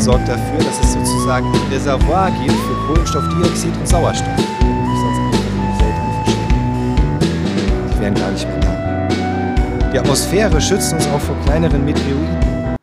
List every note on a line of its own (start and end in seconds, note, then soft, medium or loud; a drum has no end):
0.00 0.10 A2 medium
0.00 0.10 B2 medium
0.00 0.11 A3 loud
0.00 0.11 B3 medium
0.00 floor tom medium
0.12 0.34 A1 medium
0.12 0.34 A2 loud
0.12 7.72 B2 medium
0.12 7.72 B3 medium
0.12 0.57 G5 medium
0.12 kick loud
0.12 open hi-hat medium
0.36 0.57 A1 medium
0.36 0.54 A2 medium
0.59 1.09 A5 medium
0.59 snare loud
0.59 open hi-hat medium
0.59 tambourine medium
0.82 1.50 B1 medium
0.82 1.53 B2 loud
0.82 kick loud
1.07 1.20 B5 loud
1.07 open hi-hat medium
1.19 1.41 C#6 loud
1.42 1.64 B5 medium
1.53 1.97 G1 medium
1.53 2.00 G2 loud
1.53 snare loud
1.53 open hi-hat medium
1.53 tambourine medium
2.00 2.23 E2 loud
2.00 2.23 E3 loud
2.00 2.09 A5 medium
2.00 kick loud
2.00 open hi-hat medium
2.08 2.17 G5 medium
2.16 2.47 A5 medium
2.24 2.46 A1 medium
2.24 2.43 A2 medium
2.24 snare soft
2.47 2.91 A1 medium
2.47 2.94 A2 loud
2.47 2.96 C#6 medium
2.47 snare loud
2.47 open hi-hat medium
2.47 tambourine loud
2.94 3.39 E2 medium
2.94 3.41 E3 loud
2.94 3.04 D6 medium
2.94 kick loud
2.94 open hi-hat medium
3.05 3.31 E6 loud
3.30 3.54 D6 medium
3.42 3.87 A1 medium
3.42 3.88 A2 loud
3.42 snare loud
3.42 open hi-hat soft
3.42 tambourine loud
3.90 4.12 A1 medium
3.90 4.12 A2 loud
3.90 4.40 G5 medium
3.90 kick loud
3.90 open hi-hat medium
4.13 4.35 A1 medium
4.13 4.32 A2 medium
4.13 snare soft
4.37 4.89 A5 loud
4.37 snare loud
4.37 open hi-hat medium
4.37 tambourine medium
4.60 5.28 B1 medium
4.60 5.31 B2 loud
4.60 kick loud
4.85 5.33 B5 loud
4.85 open hi-hat medium
5.32 5.75 G1 medium
5.32 5.78 G2 loud
5.32 5.40 A5 medium
5.32 snare loud
5.32 open hi-hat medium
5.32 tambourine medium
5.58 7.18 A5 medium
5.79 6.01 E2 loud
5.79 6.02 E3 loud
5.79 kick loud
5.79 open hi-hat medium
6.02 6.24 A1 medium
6.02 6.21 A2 medium
6.26 6.48 A1 medium
6.26 6.49 A2 loud
6.26 snare loud
6.26 open hi-hat medium
6.26 tambourine medium
6.50 6.94 B1 medium
6.50 6.96 B2 loud
6.50 kick loud
6.74 open hi-hat medium
6.97 7.19 D2 medium
6.97 7.20 D3 medium
6.97 kick loud
7.20 7.42 E2 medium
7.20 7.43 E3 loud
7.20 snare loud
7.20 open hi-hat medium
7.20 tambourine medium
7.43 7.65 G2 medium
7.43 7.67 G3 loud
7.43 snare medium
7.57 snare medium
7.67 7.89 B1 loud
7.67 9.08 B2 medium
7.67 8.13 F#3 medium
7.67 7.93 B3 medium
7.67 7.91 D4 medium
7.67 7.89 F#4 loud
7.67 kick loud
7.67 open hi-hat soft
7.90 8.62 B1 medium
7.90 8.14 B3 medium
7.90 8.15 D4 medium
7.90 8.16 F#4 medium
7.90 kick medium
8.13 9.09 F#3 medium
8.13 8.87 B3 medium
8.13 8.85 D4 medium
8.13 8.83 F#4 medium
8.13 snare loud
8.13 open hi-hat soft
8.39 9.11 E5 medium
8.62 8.73 F#2 medium
8.62 kick loud
8.62 open hi-hat soft
8.85 9.47 F#2 medium
8.85 9.10 B3 medium
8.85 9.10 D4 medium
8.85 9.11 F#4 medium
9.09 9.54 B2 medium
9.09 9.55 F#3 medium
9.09 9.35 B3 medium
9.09 9.32 D4 medium
9.09 9.31 F#4 loud
9.09 9.34 F#5 loud
9.09 snare loud
9.09 open hi-hat soft
9.32 9.57 B3 medium
9.32 9.57 D4 medium
9.32 9.57 F#4 medium
9.32 9.58 G5 loud
9.55 9.78 B1 loud
9.55 10.04 B2 medium
9.55 10.02 F#3 medium
9.55 9.82 B3 medium
9.55 9.80 D4 loud
9.55 9.78 F#4 medium
9.55 9.82 F#5 medium
9.55 kick loud
9.55 open hi-hat medium
9.79 10.52 B1 medium
9.79 10.04 B3 medium
9.79 10.04 D4 medium
9.79 10.05 F#4 medium
9.79 10.07 E5 medium
9.79 kick medium
10.03 10.97 F#3 medium
10.03 10.76 B3 medium
10.03 10.75 D4 medium
10.03 10.73 F#4 medium
10.03 10.29 D5 medium
10.03 snare loud
10.03 open hi-hat medium
10.28 10.50 F#5 medium
10.51 10.62 F#2 medium
10.51 10.76 G5 medium
10.51 kick loud
10.51 open hi-hat medium
10.74 11.17 D2 medium
10.74 10.98 B3 soft
10.74 10.99 D4 medium
10.74 10.99 F#4 medium
10.74 11.23 F#5 medium
10.98 11.21 B2 medium
10.98 11.21 F#3 medium
10.98 11.22 B3 medium
10.98 11.22 D4 medium
10.98 11.21 F#4 medium
10.98 snare medium
10.98 open hi-hat soft
11.22 11.64 E2 medium
11.22 11.44 E3 medium
11.22 11.44 B3 medium
11.22 11.46 E4 medium
11.22 11.46 G4 medium
11.45 11.92 E3 medium
11.45 11.70 B3 loud
11.45 11.69 E4 medium
11.45 11.67 G4 loud
11.45 kick loud
11.45 open hi-hat soft
11.68 12.42 E2 medium
11.68 11.92 B3 medium
11.68 11.94 E4 medium
11.68 11.94 G4 medium
11.68 kick medium
11.92 12.76 E3 medium
11.92 12.66 B3 medium
11.92 12.64 E4 medium
11.92 12.63 G4 medium
11.92 snare loud
11.92 open hi-hat soft
12.17 12.76 E5 medium
12.42 12.52 B1 medium
12.42 kick loud
12.42 open hi-hat soft
12.64 12.76 B1 medium
12.64 12.76 B3 medium
12.64 12.76 E4 medium
12.64 12.76 G4 medium